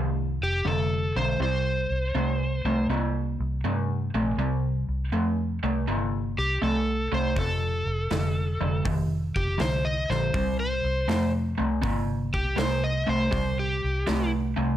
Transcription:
Already playing: C2 F2 D#3
0.41 F1 G4
0.65 F1 F2 D3 A4
1.16 B1 F2 D3 C5
1.40 C2 C3 G3 C5
1.90 C2
2.15 C2 C3 A3
2.65 C2 C3 A3
2.90 C2 C3 A#3
3.40 C2
3.64 G2 C3 A3
4.14 A#1 C3 A3
4.38 C2 C3 G3
4.88 C2
5.12 F2 C3 A3
5.63 C2 C3 A3
5.88 G1 C3 A#3
6.38 C2 G4
6.62 C2 C3 A3 A4
7.12 C2 C3 A3 C5
7.36 F1 F2 C3 A4, kick, open hi-hat
7.86 F1
8.11 F1 F2 D3, snare, open hi-hat
8.61 F1 F2 D3
8.85 F1 F2 D#3, kick, open hi-hat
9.36 F1 G4, kick
9.58 C2 F2 D3 C5, snare, open hi-hat
9.85 D#5
10.10 A#1 F2 D3 C5, snare
10.34 C2 C3 G3, kick, open hi-hat
10.60 C5
10.84 C2
11.08 F2 C3 A3, snare, open hi-hat
11.58 C2 C3 A3
11.82 G1 C3 A#3, kick, open hi-hat
12.34 C2 G4, kick
12.56 C2 C3 A3 C5, snare, open hi-hat
12.84 D#5
13.07 C2 C3 A3 C5
13.31 C2 C3 G3, kick, open hi-hat
13.59 G4
13.84 C2
14.07 C2 C3 A3, snare, open hi-hat
14.56 C2 C3 A3

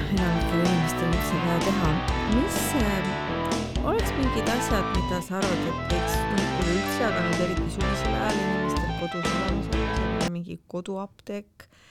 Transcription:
Already playing: F#1 G2 D3
0.16 A1 A2 E3 A3 A5, kick, crash
0.35 G5
0.41 kick
0.51 E5
0.64 B1 B2 F#3 B3 G5, snare, crash
0.83 E5
0.99 D5
1.11 D2 D3 A3 D4 E5, kick, crash
1.31 C5
1.36 B1 B2 F#3 B3
1.47 A4
1.60 F#1 F#2 C#3 F#3 C5, snare, crash
1.80 A4
1.85 B1 B2 F#3 B3, kick
1.95 G4
2.08 E1 E2 B2 E3 A4, kick, crash
2.28 E4
2.32 kick
2.56 G1 G2 D3 G3, snare, crash
2.79 D2 D3 A3 D4, kick
3.05 crash
3.27 E1 E2 B2 E3
3.51 E1 E2 B2, snare, crash
3.75 E1 E2 B2, kick
3.98 G1 G2 D3 G3, kick, crash
4.23 C5, kick
4.38 D5
4.46 A1 A2 E3 A3 G5, snare, crash
4.59 A5
4.71 D6, kick
4.94 E1 E2 B2 B5, kick, crash
5.18 muted overdriven electric guitar stroke, muted fingered electric bass stroke
5.41 G1 G2 D3 G3, snare, crash
5.66 E1 E2 B2 C5
5.80 E5
5.89 A1 A2 E3 A3 G5, kick, crash
6.02 A5
6.14 kick
6.37 C2 C3 G3 C4, snare, crash
6.51 G5
6.60 G2 G3 D4 G4 E5, kick, crash
6.74 E5
6.86 D5, crash
7.07 A1 A2 E3 A3 E5
7.32 A1 A2 E3, snare, crash
7.56 A1 A2 E3, kick
7.80 C2 C3 G3 C4 D5, kick, crash
7.95 E5
8.05 G5, kick
8.19 A5
8.28 D2 D3 A3 D4, snare, crash
8.66 C6
8.76 A1 A2 E3 A5, kick, crash
8.90 G5
8.99 muted overdriven electric guitar stroke, muted fingered electric bass stroke
9.15 E5
9.24 C2 C3 G3 C4 E5, snare, crash
9.48 A1 A2 E3, kick
9.72 A1 A2 E3 A3, kick, crash
9.97 kick
10.19 C2 C3 G3 C4, snare, crash

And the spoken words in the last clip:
enamikel inimestel üldse vaja teha. mis äh, oleks mingid asjad, mida sa arvad, et võiks noh, üleüldse, aga nüüd eriti suvisel ajal inimestel kodus olemas olla, selline mingi koduapteek,